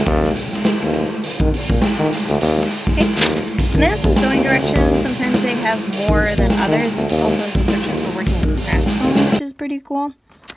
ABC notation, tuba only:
X:1
M:4/4
L:1/16
Q:"Swing 16ths" 1/4=102
K:Cphr
V:1 name="Tuba" clef=bass
E,,2 z E,, E,, E,,2 z E, E, z B,, z E, z =D,, | E,,2 z E,, E,, E,,2 z E, E, z E,, z E,, D,, =D,, | E,,2 z E,, E,, z3 E, E, z B,, z E, z =D,, | E,,2 z E,, E,, E,,2 z E, E, z E,, z E,, D,, =D,, |]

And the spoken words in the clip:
Okay, and they have some sewing directions. Sometimes they have more than others. This also has instructions for working with craft foam, which is pretty cool.